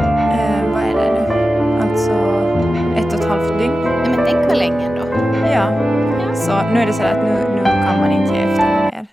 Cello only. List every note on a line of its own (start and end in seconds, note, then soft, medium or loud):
0.00 0.62 D4 soft
0.63 0.97 F4 soft
0.95 1.28 G4 soft
1.28 1.60 F4 soft
1.61 3.22 F4 soft
3.20 4.51 E4 soft
4.50 5.15 B3 soft
5.14 5.77 C4 medium
5.78 6.12 D4 soft
6.10 6.41 C4 soft
6.40 7.05 E4 medium
7.03 7.35 C4 soft
7.34 7.68 B3 soft
7.66 7.98 D4 soft
7.97 8.30 C4 medium
8.29 8.91 E4 medium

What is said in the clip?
Eh, vad är det nu? Alltså ett och ett halvt dygn. Nej men tänk vad länge ändå. Ja, Ja. Så nu är det så att nu, nu kan man inte ge efter något mer,